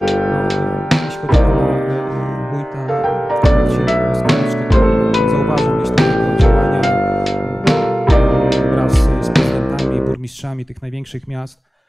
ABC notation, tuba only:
X:1
M:4/4
L:1/16
Q:"Swing 16ths" 1/4=71
K:Clyd
V:1 name="Tuba" clef=bass
G,,,4 z2 C,,2 z8 | B,,,4 z2 A,,,4- A,,, B,,, A,,,2 G,,,2- | G,,,4 z2 C,,4- C,, _B,,, C,,2 C,,2 |]